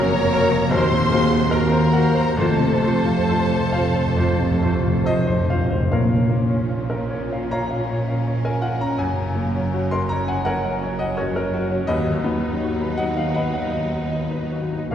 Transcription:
Already playing: double bass section F1, cello section F2, grand piano F#2 C#3 A#3 C#4 A#4, trombone section C#3 A#3, french horn section A#3, clarinet F#4, oboe A#4, violin section A#4 A#5, viola section C#5, flute A#5
0.15 grand piano C#5
0.33 clarinet F#4, oboe A#4, grand piano A#5
0.53 grand piano C#5
0.71 grand piano D#2, double bass section D#2, cello section D#2, trombone section F#3, french horn section C4, clarinet F#4, oboe A#4, violin section C5 C6, viola section C5, flute C6
0.91 grand piano A#2
1.11 grand piano A#3, clarinet F#4, viola section G#4, oboe A#4
1.31 grand piano F#4
1.51 french horn section A#3, clarinet F#4, grand piano A#4, violin section A#4 A#5, viola section A#4, oboe A#4, flute A#5
1.61 violin section C6
1.70 grand piano C5, violin section A#5
1.79 violin section C6
1.88 violin section A#5
1.93 clarinet F#4, oboe A#4, viola section C5, grand piano F#5
1.98 violin section C6
2.07 violin section A#5
2.15 grand piano C5
2.37 double bass section F1, grand piano F2, cello section F2, timpani F2, trombone section F3 C4, french horn section A3, clarinet F4, violin section A4 A5, oboe C5, viola section C5, flute A5
2.48 timpani F2
2.57 timpani F2, grand piano C3
2.75 timpani F2
2.82 timpani F2, grand piano A3, clarinet F4, oboe C5
2.92 timpani F2
3.02 timpani F2, grand piano F4
3.19 timpani F2
3.28 timpani F2, clarinet F4, grand piano A4, oboe C5
3.36 timpani F2
3.45 timpani F2
3.52 timpani F2, grand piano C5
3.63 timpani F2
3.72 timpani F2, oboe C5, grand piano F5
3.76 clarinet F4
3.81 timpani F2
3.89 timpani F2
3.96 timpani F2, grand piano C5
4.06 timpani F2
4.15 timpani F2, grand piano F2, oboe C5
4.20 clarinet F4
4.24 timpani F2
4.33 timpani F2
4.39 timpani F2, grand piano C3
4.51 timpani F2
4.60 timpani F2, grand piano A3, oboe C5
4.64 clarinet F4
4.69 timpani F2
4.78 timpani F2
4.84 timpani F2, grand piano F4
4.95 timpani F2
5.04 timpani F2, grand piano A4 C5 D#5, oboe C5
5.08 clarinet F4
5.13 timpani F2
5.21 timpani F2
5.27 timpani F2, grand piano C5
5.39 timpani F2
5.47 timpani F2, grand piano F5
5.51 clarinet F4, oboe C5
5.56 timpani F2
5.64 timpani F2
5.70 timpani F2, grand piano C5
5.80 timpani F2
5.91 double bass section A#1, grand piano A#2 A#4 C#5 F5, cello section A#2, timpani A#2, viola section F3, violin section C#4 A#4
6.09 grand piano F3
6.29 grand piano A#3
6.49 grand piano C#4
6.69 grand piano F4
6.90 grand piano A#4
7.10 grand piano C#5
7.33 grand piano F5
7.51 grand piano C#5 F5 A#5
7.71 grand piano F5
7.90 grand piano C#5
8.08 grand piano F5
8.27 grand piano C#5
8.45 grand piano A#4 G#5
8.62 grand piano F4 F#5
8.81 grand piano C#4 A#5
8.98 double bass section F#1, grand piano F#2 G#5, cello section F#2, viola section F#3
9.18 grand piano C#3
9.35 grand piano A#3
9.55 grand piano C#4
9.74 grand piano F#4
9.91 grand piano A#4 C6
10.09 grand piano C#5 A#5
10.28 grand piano F#5 G#5
10.45 grand piano A#4 C#5 F#5
10.64 grand piano F#5
10.83 grand piano C#5
10.99 grand piano D#5 F#5
11.17 grand piano F#4 A#4 C#5
11.36 grand piano A#4
11.54 grand piano F#4
11.70 grand piano C#4
11.87 double bass section D#2, cello section D#2, grand piano D#2 F#4 B4 D#5, violin section D#4 B4
12.06 grand piano D#3
12.24 grand piano B3
12.44 grand piano D#4
12.64 grand piano F#4
12.81 grand piano B4
12.98 grand piano D#5 F#5
13.17 grand piano F5 F#5
13.34 grand piano B4 D#5 F#5
13.54 grand piano F#5
13.72 grand piano D#5
13.92 grand piano F#5
14.11 grand piano D#5
14.31 grand piano B4
14.52 grand piano F#4
14.72 grand piano D#4
14.91 violin section C#4, grand piano F5

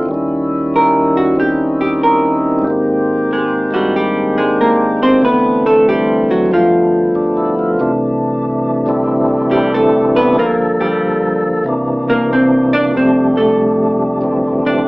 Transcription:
Already playing: tonewheel organ C4 E4
0.03 tonewheel organ D#2 D#3
0.09 tonewheel organ G3 C#4
0.14 tonewheel organ E4
0.76 hollow-body jazz guitar A#4
1.17 hollow-body jazz guitar F#4
1.36 tonewheel organ D#3 C4 D#4
1.40 hollow-body jazz guitar G4
1.81 hollow-body jazz guitar G4
2.03 hollow-body jazz guitar A#4
2.59 tonewheel organ G#2 D#3
2.64 tonewheel organ A#3 G4
2.70 tonewheel organ C4
3.33 hollow-body jazz guitar G#3 G#4
3.71 hollow-body jazz guitar G3 F#4, tonewheel organ G#3 C4 D4
3.96 hollow-body jazz guitar G3 G4
4.38 hollow-body jazz guitar G#3 G#4
4.61 hollow-body jazz guitar A#3 A#4
5.03 hollow-body jazz guitar C4 C5
5.20 tonewheel organ D2 D3 E3 A3
5.24 hollow-body jazz guitar B3 B4, tonewheel organ C4
5.66 hollow-body jazz guitar A3 A4
5.89 hollow-body jazz guitar G3 G4
6.31 hollow-body jazz guitar F#3 F#4
6.46 tonewheel organ G2 D3
6.52 tonewheel organ F3 A3, hollow-body jazz guitar F3 F4
6.57 tonewheel organ B3
7.15 tonewheel organ D4
7.37 tonewheel organ E4
7.59 tonewheel organ F4
7.79 tonewheel organ C2 C3 E3 A3 D4
8.86 tonewheel organ D3 G3 C4 E4
9.51 hollow-body jazz guitar G3 G4
9.74 hollow-body jazz guitar A3 A4
10.16 hollow-body jazz guitar B3 B4
10.34 tonewheel organ G2 D3 F3 A4
10.39 hollow-body jazz guitar A#3 A#4, tonewheel organ A#3
10.81 hollow-body jazz guitar G3 G4
11.64 tonewheel organ C2 C3 E3 A#3
11.69 tonewheel organ D4
12.09 hollow-body jazz guitar A#3 A#4
12.33 hollow-body jazz guitar C4 C5
12.73 hollow-body jazz guitar D4 D5
12.89 tonewheel organ F2 C3
12.94 tonewheel organ G3 A3, hollow-body jazz guitar C4 C5
12.99 tonewheel organ D4
13.37 hollow-body jazz guitar A3 A4
14.21 tonewheel organ D3 E3 A3 C4
14.66 hollow-body jazz guitar D4 D5

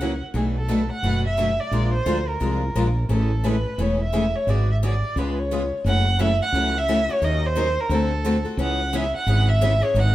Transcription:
Already playing: fretless electric bass C#2, violin F#5
0.01 steel-string acoustic guitar C#3 E3 F#3 A#3 C#4 E4 F#4 A#4
0.34 fretless electric bass B1, steel-string acoustic guitar B2 F#3 A3 D4 F#4, violin G#4
0.38 steel-string acoustic guitar B4
0.57 violin A4
0.68 steel-string acoustic guitar B2 F#3 A3 D4 F#4 B4
0.91 violin F#5
1.02 fretless electric bass F#1, steel-string acoustic guitar B2 F#3 A3 D4 F#4 B4
1.26 violin E5
1.37 steel-string acoustic guitar B2 F#3 A3 D4 F#4 B4
1.60 violin D5
1.71 fretless electric bass A#1, steel-string acoustic guitar F3 G#3 D4 F4 A#4
1.93 violin C5
2.06 fretless electric bass D2, steel-string acoustic guitar F3 G#3 D4 F4 A#4
2.28 violin A#4
2.40 fretless electric bass C2, steel-string acoustic guitar F3 G#3 D4 F4 A#4
2.75 fretless electric bass A#1, steel-string acoustic guitar F3 G#3 D4 F4 A#4
3.09 fretless electric bass A1, steel-string acoustic guitar C#3 E3 G#3 A3 C#4 E4 G#4 A4, violin A4
3.44 steel-string acoustic guitar C#3 E3 G#3 A3 C#4 E4 G#4 A4, violin B4
3.78 fretless electric bass E1, steel-string acoustic guitar C#3 E3 G#3 A3 C#4 E4 G#4 A4, violin C#5
4.02 violin E5
4.13 steel-string acoustic guitar C#3 E3 G#3 A3 C#4 E4 G#4 A4
4.36 violin C#5
4.47 fretless electric bass G#1, steel-string acoustic guitar D3 F#3 B3 F#4 G#4, violin D5
4.71 violin E5
4.83 steel-string acoustic guitar D3 F#3 B3 F#4 G#4, violin D5
5.16 fretless electric bass C#2, steel-string acoustic guitar C#3 G#3 B3 F4 G#4, violin B4
5.39 violin C#5
5.51 steel-string acoustic guitar C#3 G#3 B3 F4 G#4
5.84 fretless electric bass F#1, steel-string acoustic guitar C#3 E3 F#3 A3 C#4 E4 F#4 A4, violin F#5
6.19 steel-string acoustic guitar C#3 E3 F#3 A3 C#4 E4 F#4 A4, violin E5
6.42 violin F#5
6.52 fretless electric bass C#2, steel-string acoustic guitar C#3 E3 F#3 A3 C#4 E4 F#4 A4
6.78 violin E5
6.88 steel-string acoustic guitar C#3 E3 F#3 A3 C#4 E4 F#4 A4
7.09 steel-string acoustic guitar A3 C#4 F#4, violin C#5
7.22 fretless electric bass D#2, steel-string acoustic guitar D#3 F#3 C#4 D#4 A#4, violin D#5
7.47 violin C5
7.55 steel-string acoustic guitar D#3 F#3 C#4 D#4 A#4
7.80 violin A#4
7.89 fretless electric bass D2, steel-string acoustic guitar D3 A3 C4 F#4 A4
7.94 violin A4
8.25 steel-string acoustic guitar D3 A3 C4 F#4 A4
8.45 steel-string acoustic guitar C4 F#4 A4
8.57 fretless electric bass C#2, steel-string acoustic guitar C#3 E3 G#3 B3 C#4 E4 G#4
8.61 violin F#5
8.93 steel-string acoustic guitar C#3 E3 G#3 B3 C#4 E4 G#4, violin E5
9.15 violin F#5
9.26 fretless electric bass G#1, steel-string acoustic guitar C#3 E3 G#3 B3 C#4 E4 G#4
9.49 violin E5
9.61 steel-string acoustic guitar C#3 E3 G#3 B3 C#4 E4 G#4
9.80 steel-string acoustic guitar B3 C#4 G#4, violin C#5
9.94 fretless electric bass G#1, steel-string acoustic guitar D#3 F#3 B3 D#4 G#4
9.99 violin F#5

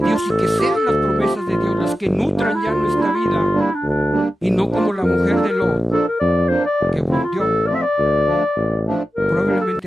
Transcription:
0.01 accordion F3 A3 D4, clarinet E4
0.15 clarinet F4
0.29 tuba A1, clarinet A4
0.60 accordion F3 A3 F4, clarinet G4
0.75 clarinet A4
0.88 tuba D2
1.18 accordion F3 A3 C4, clarinet G4
1.36 clarinet F4
1.47 tuba A1
1.51 clarinet F4
1.77 accordion F3 A3 D4
2.05 tuba G1
2.36 accordion G3 A#3 D4
2.40 clarinet D4
2.55 clarinet E4
2.66 tuba D2
2.70 clarinet F4
2.95 accordion G3 A#3 D4
3.02 clarinet E4
3.15 clarinet F4
3.24 tuba G1
3.55 accordion G3 A#3 D4
3.61 clarinet E4
3.74 clarinet D4
3.83 tuba D2
3.89 clarinet D4
4.12 accordion G3 A#3 D4
4.43 tuba A#1
4.71 accordion F3 A#3 D4
4.76 clarinet F4
4.90 clarinet G4
5.03 tuba F2, clarinet A#4
5.30 accordion F3 A#3 D4
5.36 clarinet A4
5.49 clarinet A#4
5.62 tuba A#1
5.91 accordion F3 A#3 D4, clarinet A4
6.08 clarinet A#4
6.20 tuba F2, clarinet D5
6.49 accordion F3 A#3 D4, clarinet C5
6.65 clarinet D5
6.80 tuba F1
7.08 accordion F3 A3 C4, clarinet E4
7.24 clarinet F4
7.39 tuba A1, clarinet A4
7.67 accordion F3 A3 C4, clarinet D5
7.75 clarinet E5
7.82 clarinet D5
7.99 tuba D2
8.27 accordion F3 A3 D4
8.56 tuba A1
8.87 accordion F3 A3 D4
9.15 tuba G1, clarinet A#4
9.47 accordion G3 A#3 D4
9.61 clarinet A4
9.75 tuba D2

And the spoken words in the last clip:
Dios y que sean las promesas de Dios las que nutran ya nuestra vida y no como la mujer de Lot que volteó, probablemente